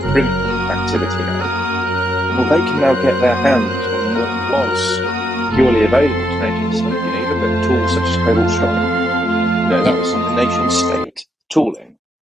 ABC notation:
X:1
M:12/8
L:1/8
Q:3/8=44
K:Fphr
V:1 name="Violin section"
g' e' g' e' g' e' g' e' g' e' g' e' | =a c' a c' a c' a c' a c' a c' |]
V:2 name="Oboe"
B2 A B3 c3 B3 | =A2 z c3 f3 e3 |]
V:3 name="Violin section"
B G B G B G B G B G B G | F =A F A F A F A F A F A |]
V:4 name="Viola section"
G, B, G, B, G, B, G, B, G, B, G, B, | =A, C A, C A, C A, C A, C A, C |]
V:5 name="Cello section" clef=bass
G,,12 | F,,12 |]
V:6 name="Double bass section" clef=bass
G,,,2 z8 z2 | F,,,2 z8 z2 |]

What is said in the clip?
criminal activity now, well, they can now get their hands on what was purely available to nation state. You know, you look at tools such as Cobalt Strike. You know, that was a nation state tooling.